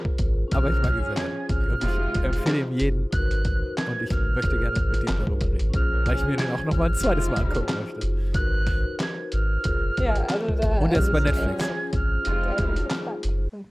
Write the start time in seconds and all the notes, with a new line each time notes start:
Already playing: F4 G#4 A#4 C5
0.05 kick
0.18 G#1, kick, closed hi-hat
0.48 C#4 F4 G#4, closed hi-hat
0.52 A#1 C5 F6, kick
0.70 F3 C#4 A#4
0.84 F3 C#4 G#4, kick, closed hi-hat
1.17 G#6, snare, clap, closed hi-hat
1.49 G#1 F6, kick, closed hi-hat
1.80 F1 C3 G#3 D#4 F4 F#4, closed hi-hat
1.85 C5
1.90 G#4
2.14 F1, kick, closed hi-hat
2.33 closed hi-hat
2.47 snare, clap, closed hi-hat
2.80 F#1, closed hi-hat
3.11 G#1 D#4 F#4 A#4 F#6, kick, closed hi-hat
3.17 B4
3.23 C5
3.31 closed hi-hat
3.45 kick, closed hi-hat
3.77 G#6, snare, clap, closed hi-hat
4.10 G#1 F6, kick, snare, closed hi-hat
4.39 F4 G#4 A#4, closed hi-hat
4.44 F#1 C5, kick
4.75 G#1, kick, closed hi-hat
4.94 closed hi-hat
5.08 F#1, snare, clap, closed hi-hat
5.27 kick
5.41 F#1, kick, closed hi-hat
5.59 G#1, closed hi-hat
5.70 C#4 F4 G#4, closed hi-hat
5.74 A#1 C5 F6, kick
5.92 F3 C#4 A#4
6.06 F3 C#4 G#4, kick, closed hi-hat
6.38 G#6, snare, clap, closed hi-hat
6.71 G#1 F6, kick, closed hi-hat
7.01 C3 G#3 D#4 F4 F#4, closed hi-hat
7.05 F1 C5
7.12 G#4
7.36 F1, kick, closed hi-hat
7.55 closed hi-hat
7.69 snare, clap, closed hi-hat
8.01 F#1, closed hi-hat
8.33 G#1 D#4 F#4 A#4 F#6, kick, closed hi-hat
8.38 B4
8.45 C5
8.67 kick, closed hi-hat
9.00 G#6, snare, clap, closed hi-hat
9.32 G#1 F6, closed hi-hat
9.61 F4 G#4 A#4, closed hi-hat
9.65 F#1 C5, kick
9.97 G#1, kick, closed hi-hat
10.15 closed hi-hat
10.29 snare, clap, closed hi-hat
10.49 kick
10.62 G#1, kick, closed hi-hat
10.93 A#1 C#4 F4 G#4 F6, kick, closed hi-hat
10.99 C5
11.14 F3 C#4 A#4
11.27 F3 C#4 G#4, kick, closed hi-hat
11.60 G#6, snare, clap, closed hi-hat
11.93 G#1 F6, kick, closed hi-hat
12.23 F1 C3 G#3 D#4 F4 G#4, closed hi-hat
12.29 C5
12.58 F1, kick, closed hi-hat
12.76 closed hi-hat
12.90 snare, clap, closed hi-hat
13.23 F#1, closed hi-hat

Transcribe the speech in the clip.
aber ich mag ihn sehr gerne. Und ich empfehle ihm jeden und ich möchte gerne mit dir darüber reden. Weil ich mir den auch noch mal ein zweites Mal angucken möchte. Ja, also da. Und er ist also bei Netflix. Äh, da bin ich gespannt und